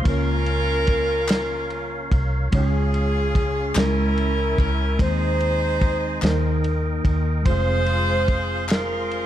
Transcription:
0.00 2.47 A#3 medium
0.00 2.49 A#4 medium
0.00 2.48 F5 medium
0.04 2.07 C#2 loud
0.04 1.25 C#3 medium
0.04 2.48 C#4 medium
0.04 2.09 C#4 medium
0.04 2.49 F4 medium
0.04 2.12 A#4 loud
0.04 4.95 C#5 medium
0.04 kick loud
0.04 ride medium
0.09 2.09 F4 medium
0.09 2.51 C#5 medium
0.46 ride soft
0.87 kick medium
0.87 ride soft
1.28 snare loud
1.28 clap medium
1.28 ride medium
1.70 ride soft
2.11 2.49 C2 medium
2.11 kick medium
2.11 ride soft
2.51 3.72 C#2 loud
2.51 3.72 C#3 medium
2.51 3.73 G#3 medium
2.51 3.75 C#4 medium
2.51 2.59 D#4 soft
2.51 3.73 F4 medium
2.51 3.74 G#4 medium
2.51 3.73 G#4 medium
2.51 3.77 C#5 medium
2.51 3.74 F5 medium
2.51 kick loud
2.51 ride medium
2.56 3.73 C#4 medium
2.60 3.80 F4 medium
2.94 ride soft
3.35 kick medium
3.35 ride soft
3.75 4.54 C#2 medium
3.75 4.96 C#3 medium
3.75 4.97 G#3 medium
3.75 4.99 C#4 medium
3.75 5.00 E4 medium
3.75 4.96 E4 medium
3.75 4.98 A#4 medium
3.75 4.58 A#4 medium
3.75 4.98 E5 medium
3.75 6.20 G#5 medium
3.75 snare loud
3.75 clap medium
3.75 ride medium
3.79 5.01 A#4 medium
4.17 ride soft
4.58 4.96 C#2 medium
4.58 4.97 A#4 loud
4.58 kick medium
4.58 ride soft
4.98 6.19 D#2 loud
4.98 6.19 D#3 medium
4.98 6.22 G#3 medium
4.98 6.23 C4 medium
4.98 6.22 D#4 medium
4.98 6.61 D#4 medium
4.98 6.61 G#4 medium
4.98 6.22 C5 medium
4.98 6.24 C5 medium
4.98 7.44 D#5 medium
4.98 kick loud
4.98 ride medium
5.02 6.65 C5 loud
5.40 ride soft
5.81 kick medium
5.81 ride soft
6.21 7.01 D#2 medium
6.21 7.42 D#3 medium
6.21 7.46 A#3 medium
6.21 7.46 D#4 medium
6.21 7.47 A#4 medium
6.21 7.46 A#4 medium
6.21 7.46 G5 medium
6.21 snare loud
6.21 clap medium
6.21 ride medium
6.64 ride soft
7.05 7.43 D#2 medium
7.05 kick medium
7.05 ride soft
7.42 9.25 F1 loud
7.42 9.25 G#3 medium
7.42 9.25 C4 medium
7.42 9.25 G#4 medium
7.42 9.25 C5 medium
7.42 9.25 F5 medium
7.42 9.25 C6 medium
7.42 kick loud
7.42 ride medium
7.47 8.66 F4 medium
7.47 9.25 F4 medium
7.47 8.66 G#4 medium
7.47 8.66 C5 loud
7.47 9.25 C5 medium
7.86 ride soft
8.28 kick medium
8.28 ride soft
8.69 9.25 F4 medium
8.69 9.25 A#4 medium
8.69 snare loud
8.69 clap medium
8.69 ride medium
9.11 ride soft

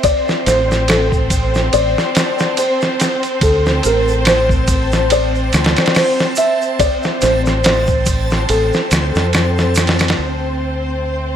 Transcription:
0.00 10.18 C4 medium
0.00 10.20 C4 medium
0.00 10.17 C5 medium
0.00 10.20 A5 medium
0.00 kick medium
0.00 ride medium
0.00 shaker soft
0.04 0.43 D5 loud
0.28 snare soft
0.28 shaker soft
0.46 1.70 A1 medium
0.46 0.90 C5 loud
0.46 snare soft
0.46 ride medium
0.46 shaker medium
0.71 snare soft
0.71 shaker soft
0.88 1.69 A4 medium
0.88 snare loud
0.88 ride medium
0.88 shaker soft
1.12 kick medium
1.12 shaker soft
1.30 kick medium
1.30 ride medium
1.30 shaker medium
1.54 snare soft
1.54 shaker soft
1.73 1.94 A1 medium
1.73 2.60 D5 loud
1.73 ride medium
1.73 shaker medium
1.98 snare soft
1.98 shaker soft
2.15 snare loud
2.15 ride medium
2.15 shaker medium
2.39 snare medium
2.39 shaker soft
2.57 3.20 C5 loud
2.57 ride medium
2.57 shaker medium
2.81 snare soft
2.81 shaker soft
3.00 snare medium
3.00 ride medium
3.00 shaker medium
3.23 ride soft
3.23 shaker soft
3.41 3.80 D2 loud
3.41 3.86 A4 medium
3.41 kick loud
3.41 ride medium
3.41 shaker soft
3.66 snare soft
3.66 shaker soft
3.83 5.50 A1 medium
3.83 4.29 A#4 medium
3.83 ride medium
3.83 shaker medium
4.08 shaker soft
4.25 5.14 C5 medium
4.25 snare loud
4.25 ride medium
4.25 shaker soft
4.49 kick loud
4.49 shaker soft
4.67 kick loud
4.67 ride medium
4.67 shaker medium
4.92 snare soft
4.92 shaker soft
5.10 5.99 D5 loud
5.10 ride medium
5.10 shaker soft
5.35 shaker soft
5.53 5.74 D2 medium
5.53 snare medium
5.53 ride medium
5.53 shaker medium
5.64 snare medium
5.64 ride medium
5.76 snare medium
5.76 ride medium
5.76 shaker soft
5.86 snare medium
5.86 ride medium
5.95 6.40 C5 medium
5.95 snare loud
5.95 open hi-hat medium
5.95 shaker soft
6.19 snare medium
6.19 shaker soft
6.36 6.81 E5 medium
6.36 ride medium
6.36 shaker medium
6.62 shaker soft
6.79 7.19 D5 loud
6.79 kick loud
6.79 ride medium
6.79 shaker medium
7.03 snare soft
7.03 shaker soft
7.21 8.46 A1 medium
7.21 7.62 C5 medium
7.21 snare soft
7.21 ride medium
7.21 shaker medium
7.46 snare soft
7.46 shaker soft
7.64 8.45 C5 medium
7.64 snare loud
7.64 ride medium
7.64 shaker soft
7.87 kick medium
7.87 shaker soft
8.06 kick medium
8.06 ride medium
8.06 shaker medium
8.30 snare soft
8.30 shaker soft
8.49 8.70 A1 medium
8.49 9.72 A4 medium
8.49 ride medium
8.49 shaker soft
8.73 snare soft
8.73 shaker soft
8.91 9.12 D2 medium
8.91 snare loud
8.91 ride medium
8.91 shaker medium
9.15 10.15 F2 medium
9.15 snare medium
9.15 shaker soft
9.33 snare loud
9.33 ride medium
9.33 shaker medium
9.58 snare soft
9.58 shaker soft
9.75 snare medium
9.75 ride medium
9.75 shaker medium
9.87 snare medium
9.87 ride medium
9.99 snare medium
9.99 ride medium
9.99 shaker soft
10.08 snare loud
10.08 ride medium
10.19 11.36 D2 medium
10.19 11.36 A3 medium
10.19 11.36 C4 medium
10.19 11.36 A4 medium
10.19 11.36 C5 medium

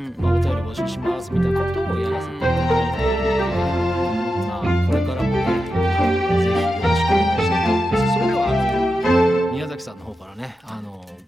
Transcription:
0.22 0.65 F1 soft
0.22 0.65 F2 soft
0.22 0.48 F4 soft
0.49 0.58 D4 soft
0.49 0.70 C5 soft
0.49 0.70 A5 soft
0.77 1.21 C2 soft
0.77 0.85 E4 soft
1.04 1.12 F4 medium
1.04 1.25 C5 soft
1.04 1.25 A5 soft
1.31 1.75 F1 soft
1.31 1.75 F2 medium
1.31 2.12 G4 medium
1.59 1.80 D5 soft
1.59 1.79 G5 soft
1.59 1.79 A#5 soft
1.86 2.30 F2 medium
2.14 2.34 D5 soft
2.14 2.34 G5 soft
2.14 2.34 A#5 soft
2.41 2.92 E1 medium
2.41 2.93 E2 medium
2.41 2.50 C5 medium
2.41 2.93 C5 soft
2.41 2.93 G5 medium
2.41 2.93 A#5 medium
2.69 2.77 A#4 medium
2.96 3.48 C2 soft
2.96 3.51 C2 medium
2.96 3.37 A4 medium
2.96 3.51 D5 soft
2.96 3.53 E5 medium
2.96 3.51 A#5 medium
3.39 3.44 G4 medium
3.51 4.04 F1 soft
3.51 4.03 F2 soft
3.51 4.34 F4 soft
3.51 4.44 C5 soft
3.51 4.42 F5 soft
3.51 4.42 A5 soft
4.08 4.16 A2 soft
4.36 4.44 G2 soft
4.63 5.07 F2 medium
4.63 4.72 F4 medium
4.63 4.90 F5 medium
4.91 5.12 A3 soft
4.91 5.12 C4 medium
4.91 4.99 D4 medium
4.91 5.19 D5 medium
5.19 5.62 C2 medium
5.19 5.25 E4 medium
5.19 5.70 A4 medium
5.19 5.25 E5 medium
5.32 5.39 G4 medium
5.32 5.46 G5 medium
5.47 5.67 A3 medium
5.47 5.67 C4 medium
5.47 5.55 F4 medium
5.47 5.55 F5 medium
5.73 6.17 F2 medium
5.73 6.54 G4 medium
5.73 5.82 A#4 medium
5.73 6.54 G5 medium
6.01 6.22 A#3 medium
6.01 6.22 D4 medium
6.01 6.09 C5 medium
6.29 6.72 F2 medium
6.29 6.56 D5 medium
6.56 6.77 A#3 medium
6.56 6.77 D4 medium
6.56 6.84 F5 medium
6.83 7.27 E2 medium
6.83 6.92 A#4 medium
6.83 7.38 G5 medium
6.83 7.09 A#5 medium
7.11 7.32 G3 medium
7.11 7.31 C4 medium
7.11 7.19 G4 medium
7.11 7.38 G5 medium
7.38 7.81 F2 medium
7.38 7.44 A4 medium
7.38 7.92 A5 medium
7.38 7.44 A5 medium
7.52 7.66 G4 medium
7.52 7.58 G5 medium
7.65 7.87 A3 medium
7.65 7.87 C4 medium
7.65 7.73 F4 medium
7.65 7.74 F5 medium
7.93 8.37 C2 medium
7.93 8.01 A4 medium
7.93 8.47 F5 medium
7.93 8.20 A5 medium
8.20 8.41 A3 medium
8.20 8.48 F4 medium
8.20 8.42 F4 medium
8.20 8.49 F5 medium
8.48 8.93 C2 medium
8.48 9.03 G4 medium
8.48 8.77 E5 medium
8.48 9.04 G5 medium
8.77 8.98 A#3 soft
8.77 8.97 E4 soft
9.04 9.35 F2 medium
9.04 9.35 C4 medium
9.04 9.35 A4 medium
9.04 9.35 C5 medium
9.04 9.35 A5 medium

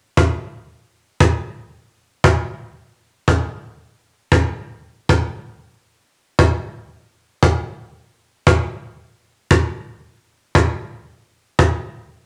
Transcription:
0.17 cajon bass loud
1.20 cajon bass medium
2.24 cajon bass loud
3.28 cajon bass medium
4.32 cajon bass loud
5.09 cajon bass medium
6.39 cajon bass loud
7.43 cajon bass medium
8.47 cajon bass loud
9.51 cajon bass medium
10.55 cajon bass loud
11.59 cajon bass medium

